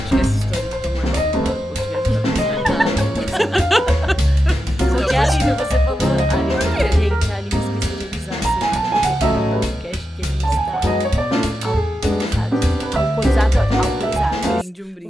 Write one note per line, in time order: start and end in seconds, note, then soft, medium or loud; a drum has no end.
0.03 0.12 G1 soft
0.11 0.22 D#1 medium
0.11 0.23 C3 medium
0.11 0.23 D#3 medium
0.11 0.23 G3 medium
0.11 0.23 C4 loud
0.11 kick medium
0.11 ride soft
0.23 0.53 G#1 medium
0.23 ride medium
0.41 ride soft
0.53 0.83 A#1 medium
0.53 0.71 C5 medium
0.53 hi-hat pedal medium
0.53 ride medium
0.71 1.12 C5 medium
0.71 ride soft
0.84 1.14 C2 medium
0.84 ride soft
0.94 snare soft
1.03 1.14 D#3 medium
1.03 1.14 G3 medium
1.03 1.14 A#3 medium
1.03 1.14 C4 medium
1.03 snare soft
1.13 1.44 D#2 medium
1.13 1.15 D5 medium
1.13 hi-hat pedal medium
1.13 ride medium
1.17 1.34 D#5 medium
1.33 1.44 D#3 medium
1.33 1.45 G3 medium
1.33 1.44 A3 medium
1.33 1.45 C4 medium
1.33 1.46 B4 medium
1.33 ride soft
1.45 1.74 F2 medium
1.45 1.77 C5 medium
1.45 ride medium
1.75 2.05 G2 medium
1.75 1.93 C5 medium
1.75 hi-hat pedal medium
1.75 ride medium
1.94 2.34 C5 medium
2.05 2.35 A2 medium
2.05 ride soft
2.24 2.35 D#3 medium
2.24 2.35 G3 medium
2.24 2.35 A3 medium
2.24 2.36 C4 medium
2.24 snare soft
2.35 2.65 C3 medium
2.35 2.55 D#5 medium
2.35 hi-hat pedal medium
2.35 ride medium
2.57 2.68 B4 medium
2.66 2.95 A#2 medium
2.66 3.51 F3 medium
2.66 3.51 G#3 medium
2.66 3.51 A#3 medium
2.66 3.51 C#4 medium
2.66 2.99 C#5 medium
2.66 ride medium
2.85 snare medium
2.96 3.13 G#2 medium
2.96 hi-hat pedal medium
2.96 ride medium
3.00 3.16 C#5 medium
3.14 3.56 C#5 medium
3.14 muted upright bass stroke soft
3.14 ride soft
3.26 3.56 G2 medium
3.26 ride medium
3.57 3.87 F2 medium
3.57 3.77 F5 medium
3.57 hi-hat pedal medium
3.57 ride medium
3.76 3.88 B4 medium
3.76 ride soft
3.87 4.17 D#2 medium
3.87 4.34 C#5 medium
3.87 snare soft
3.87 ride medium
4.06 kick soft
4.18 4.48 C#2 medium
4.18 hi-hat pedal medium
4.18 ride medium
4.37 ride soft
4.48 4.78 G#1 medium
4.48 snare soft
4.48 ride medium
4.67 kick medium
4.67 ride soft
4.79 5.09 C2 medium
4.79 4.96 F#3 medium
4.79 4.96 A#3 medium
4.79 4.96 C4 medium
4.79 4.96 F4 medium
4.79 hi-hat pedal medium
4.79 ride medium
4.98 ride soft
5.10 5.39 C#2 medium
5.10 5.29 F5 medium
5.10 ride medium
5.29 5.40 G5 loud
5.40 5.57 G#1 medium
5.40 5.59 F5 medium
5.40 hi-hat pedal medium
5.40 ride medium
5.58 5.71 D5 medium
5.58 muted upright bass stroke soft
5.58 ride soft
5.70 5.87 C2 medium
5.70 5.89 D#5 medium
5.70 ride medium
5.89 6.01 G#4 medium
5.89 muted upright bass stroke soft
6.00 6.30 C#2 medium
6.00 6.18 F3 medium
6.00 6.18 G#3 medium
6.00 6.18 C4 medium
6.00 6.18 D#4 medium
6.00 6.20 C5 medium
6.00 hi-hat pedal soft
6.00 ride medium
6.18 6.31 D#5 medium
6.18 ride soft
6.30 6.60 D#2 medium
6.30 6.77 G3 medium
6.30 6.77 A#3 medium
6.30 6.77 C#4 medium
6.30 6.77 E4 medium
6.30 6.50 C#5 medium
6.30 ride medium
6.49 6.61 C5 medium
6.49 snare soft
6.60 6.78 E2 medium
6.60 6.81 A#4 medium
6.60 snare soft
6.60 hi-hat pedal medium
6.60 ride medium
6.79 6.93 G#4 medium
6.79 muted upright bass stroke soft
6.79 kick medium
6.79 ride soft
6.92 7.21 D#2 medium
6.92 7.11 G4 medium
6.92 ride medium
7.11 7.18 A#4 medium
7.21 7.51 G2 medium
7.21 hi-hat pedal medium
7.21 ride medium
7.51 7.81 G#2 medium
7.51 7.97 G3 medium
7.51 7.97 A#3 medium
7.51 7.97 C4 medium
7.51 7.97 D#4 medium
7.51 ride medium
7.82 7.99 F2 medium
7.82 hi-hat pedal medium
7.82 ride medium
8.00 muted upright bass stroke soft
8.00 ride soft
8.12 8.41 D#2 medium
8.12 ride medium
8.31 snare soft
8.42 8.59 A#1 loud
8.42 8.62 A#5 loud
8.42 hi-hat pedal medium
8.42 ride medium
8.61 8.73 G#5 medium
8.61 muted upright bass stroke soft
8.61 snare soft
8.61 ride soft
8.72 9.02 B1 loud
8.72 8.92 A5 medium
8.72 ride medium
8.83 snare soft
8.92 9.03 G#5 loud
8.92 snare soft
9.02 9.32 C#2 medium
9.02 9.21 F#5 medium
9.02 hi-hat pedal medium
9.02 ride medium
9.21 9.61 F#3 medium
9.21 9.61 A3 medium
9.21 9.61 C#4 medium
9.21 9.61 D#4 medium
9.21 9.33 E5 medium
9.21 kick soft
9.21 ride medium
9.32 9.62 A1 medium
9.32 9.51 D#5 medium
9.52 9.59 B4 medium
9.62 9.80 B1 medium
9.62 hi-hat pedal medium
9.62 ride medium
9.81 muted upright bass stroke soft
9.93 10.21 E2 medium
9.93 ride medium
10.22 10.52 C#2 medium
10.22 hi-hat pedal medium
10.22 ride medium
10.40 10.54 A5 medium
10.40 ride soft
10.52 10.82 D#2 medium
10.52 ride soft
10.57 10.73 G#5 medium
10.73 10.84 F#5 medium
10.82 11.12 F#2 medium
10.82 11.00 F#3 medium
10.82 11.00 G#3 medium
10.82 11.00 B3 medium
10.82 11.00 D#4 medium
10.82 hi-hat pedal medium
10.82 ride medium
10.87 11.03 D#5 medium
11.00 ride soft
11.05 11.15 C#5 medium
11.12 11.42 B2 medium
11.12 ride medium
11.18 11.61 D5 medium
11.31 11.42 A3 medium
11.31 11.42 C#4 medium
11.31 11.42 D4 medium
11.31 11.42 F4 medium
11.31 snare medium
11.43 11.73 A2 medium
11.43 hi-hat pedal medium
11.43 ride medium
11.61 11.75 A4 medium
11.61 ride medium
11.73 12.03 E2 medium
11.73 12.02 G#4 medium
12.02 12.32 F2 medium
12.02 12.20 G#3 medium
12.02 12.20 B3 medium
12.02 12.20 D4 medium
12.02 12.20 G#4 medium
12.02 hi-hat pedal medium
12.02 ride medium
12.20 snare soft
12.20 ride soft
12.32 12.62 A2 loud
12.32 ride medium
12.51 12.91 B3 medium
12.51 12.91 C4 medium
12.51 12.91 D4 medium
12.51 12.91 G4 medium
12.62 12.80 E2 medium
12.62 hi-hat pedal medium
12.62 ride medium
12.80 12.94 B4 medium
12.80 muted upright bass stroke soft
12.80 ride soft
12.92 13.22 D2 medium
12.92 ride medium
12.96 13.23 E5 loud
13.22 13.52 C2 medium
13.22 13.40 B3 medium
13.22 13.40 C4 medium
13.22 13.40 D4 medium
13.22 13.41 G4 medium
13.22 hi-hat pedal medium
13.22 ride medium
13.27 13.53 C5 medium
13.40 ride soft
13.52 13.82 G#1 medium
13.52 ride medium
13.57 14.00 D5 medium
13.70 14.11 A#3 medium
13.70 14.11 B3 medium
13.70 14.11 D4 medium
13.70 14.12 F#4 medium
13.70 snare medium
13.82 14.12 B1 medium
13.82 hi-hat pedal medium
13.82 ride medium
14.00 14.14 E5 medium
14.00 ride soft
14.12 14.30 C#2 medium
14.12 14.43 G#5 medium
14.12 ride medium
14.31 muted upright bass stroke soft
14.31 snare soft
14.42 14.60 F2 medium
14.42 14.60 A3 medium
14.42 14.60 B3 medium
14.42 14.60 F4 medium
14.42 14.60 B4 medium
14.42 hi-hat pedal medium
14.42 ride medium
14.47 14.61 F5 medium